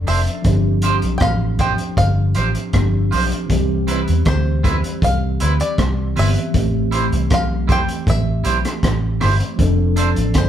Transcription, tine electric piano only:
0.00 0.40 F3 medium
0.00 0.41 C4 medium
0.00 0.42 D4 medium
0.00 0.43 A4 medium
0.42 2.68 F3 medium
0.42 2.69 C4 medium
0.46 2.70 D4 medium
0.46 2.71 G4 medium
2.72 3.49 F3 soft
2.72 3.50 C4 soft
2.72 3.50 D4 soft
2.72 3.51 G4 medium
3.46 6.11 E3 medium
3.46 6.12 G3 medium
3.51 6.13 C4 medium
3.51 6.14 G4 medium
6.15 6.50 E3 soft
6.15 6.54 B3 soft
6.15 6.54 C4 soft
6.15 6.55 G4 medium
6.51 9.54 E3 medium
6.51 9.55 A3 soft
6.56 9.56 C4 medium
6.56 9.57 G4 medium
9.56 10.48 F3 medium
9.56 10.48 C4 medium
9.56 10.48 D4 medium
9.62 10.48 A4 medium

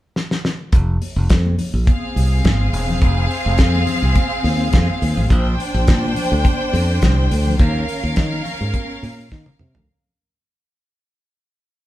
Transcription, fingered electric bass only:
0.73 0.97 F1 loud
1.16 1.28 F1 loud
1.30 1.54 F2 medium
1.74 1.85 A#1 medium
2.16 2.40 C2 medium
2.45 2.69 G#1 medium
2.73 2.97 E1 medium
3.02 3.25 F1 medium
3.46 3.57 F1 loud
3.59 3.83 F2 loud
4.02 4.14 C2 medium
4.44 4.68 D#2 medium
4.74 4.86 F2 loud
5.02 5.15 D#2 medium
5.17 5.28 A1 medium
5.30 5.54 A#1 loud
5.74 5.86 A#1 loud
5.88 6.12 A#2 medium
6.32 6.43 D2 medium
6.73 6.97 F2 medium
7.03 7.26 C2 medium
7.31 7.55 D2 medium
7.60 7.83 D#2 loud
8.04 8.15 D#2 medium
8.17 8.41 D#3 medium
8.61 8.72 G#2 medium
9.03 9.27 A#2 medium
9.32 9.45 D#3 medium
9.61 9.73 C3 medium
9.76 9.87 D2 medium

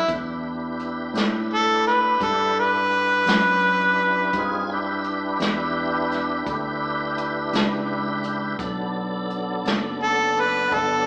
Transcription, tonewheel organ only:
0.10 4.31 D4 medium
0.10 4.31 E4 medium
0.10 4.31 G4 medium
0.10 4.31 B4 medium
4.35 4.70 C4 medium
4.35 4.70 D#4 medium
4.35 4.70 F4 medium
4.35 4.71 G#4 medium
4.71 8.57 D4 medium
4.71 8.57 E4 medium
4.71 8.57 G4 medium
4.71 8.56 B4 medium
8.59 11.06 F#3 medium
8.59 11.06 B3 medium
8.59 11.06 D4 medium
8.59 11.06 A4 medium

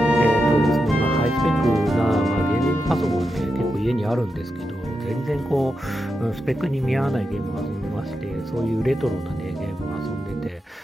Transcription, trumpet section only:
0.00 0.84 A#4 loud
0.89 1.59 C5 loud
1.62 1.85 G4 medium
1.87 3.35 F4 loud
3.36 3.81 A4 medium
3.84 4.30 A#4 medium
4.34 4.83 C5 medium
4.83 5.54 A#4 medium
5.58 5.83 F4 medium
5.83 6.40 G4 medium
6.57 6.68 A#4 medium
6.82 7.28 G4 medium
7.31 7.81 F4 medium
7.82 8.31 G4 medium
8.31 8.80 A4 medium
8.81 9.51 G4 medium
9.56 9.80 D#4 medium
9.80 10.49 F4 medium

